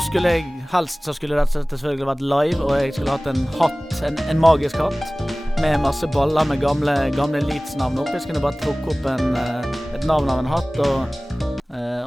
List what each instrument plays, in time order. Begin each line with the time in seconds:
Already playing: fm electric piano A#3 C4 D4 D#4 C5
0.00 slap bass G#1, grand piano A#5, closed hi-hat
0.17 slap bass A1, grand piano G#5, snare, closed hi-hat
0.29 kick, snare
2.51 slap bass C2, fm electric piano A#3 D4 D#4 C5, kick, closed hi-hat, tambourine
2.69 snare
2.80 closed hi-hat
2.96 slap bass A#1, fm electric piano A#3 D4 D#4 C5, kick, closed hi-hat
3.07 grand piano G5, snare, clap, closed hi-hat, tambourine
3.25 muted slap bass stroke
3.35 slap bass G1, kick, open hi-hat, tambourine
3.52 fm electric piano A#3 D4 D#4 C5, closed hi-hat
3.63 grand piano F5, closed hi-hat, tambourine
3.80 muted slap bass stroke
3.90 slap bass A#1, kick, closed hi-hat, tambourine
4.08 closed hi-hat
4.18 slap bass C2, grand piano D#5, snare, clap, closed hi-hat, tambourine
4.46 slap bass D#2, kick, open hi-hat, tambourine
4.63 closed hi-hat
4.74 slap bass A#1, fm electric piano A#3 F4 G#4 D5, grand piano D5, kick, closed hi-hat, tambourine
4.91 snare
5.01 grand piano G5, closed hi-hat
5.19 slap bass G#1, fm electric piano A#3 F4 G#4 D5, closed hi-hat
5.29 snare, clap, closed hi-hat, tambourine
5.47 muted slap bass stroke
5.57 slap bass G1, grand piano F5, open hi-hat, tambourine
5.74 fm electric piano A#3 F4 G#4 D5, grand piano G#5, kick, closed hi-hat
5.85 kick, closed hi-hat, tambourine
6.03 muted slap bass stroke
6.12 slap bass G#1, kick, closed hi-hat, tambourine
6.30 closed hi-hat
6.40 slap bass A#1, snare, clap, closed hi-hat, tambourine
6.68 slap bass C2, open hi-hat, tambourine
6.85 closed hi-hat
6.96 slap bass C2, fm electric piano C4 D#4 A#4 D5, kick, closed hi-hat, tambourine
7.13 snare
7.24 closed hi-hat
7.41 slap bass A#1, fm electric piano C4 D#4 A#4 D5, kick, closed hi-hat
7.51 grand piano G5, snare, clap, closed hi-hat, tambourine
7.69 muted slap bass stroke
7.79 slap bass G1, kick, open hi-hat, tambourine
7.96 fm electric piano C4 D4 A#4 D5, closed hi-hat
8.04 fm electric piano D#4, grand piano F5, closed hi-hat, tambourine
8.24 muted slap bass stroke
8.34 slap bass A#1, kick, closed hi-hat, tambourine
8.52 closed hi-hat
8.62 slap bass C2, grand piano D#5, snare, clap, closed hi-hat, tambourine
8.90 slap bass D#2, kick, open hi-hat, tambourine
9.07 closed hi-hat
9.18 slap bass A#1, fm electric piano A#3 F4 G#4 D5, grand piano D5, kick, closed hi-hat, tambourine
9.35 grand piano F5, snare
9.46 grand piano F5, closed hi-hat
9.63 slap bass C2, fm electric piano A#3 F4 G#4 D5, grand piano D5, closed hi-hat
9.74 snare, clap, closed hi-hat, tambourine
9.91 muted slap bass stroke
10.02 slap bass A#1, closed hi-hat, tambourine
10.18 fm electric piano A#3 F4 G#4 C#5, kick, closed hi-hat
10.26 fm electric piano D5, kick, closed hi-hat, tambourine
10.46 slap bass A#2
10.57 fm electric piano G5, kick, closed hi-hat, tambourine
10.74 slap bass A#2, closed hi-hat
10.84 slap bass A#1, fm electric piano F5, snare, clap, closed hi-hat, tambourine
11.02 slap bass C2
11.13 open hi-hat, tambourine
11.30 slap bass A#1, closed hi-hat
11.40 slap bass C2, fm electric piano C4 D#4 A#4 D5, kick, closed hi-hat, tambourine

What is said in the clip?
skulle jeg Helst så skulle dette selvfølgelig vært live, og jeg skulle hatt en hatt, en, en magisk hatt. Med masse baller med gamle, gamle Leeds-navn oppi. Jeg bare trukke opp en, eh, et navn av en hatt, og, eh,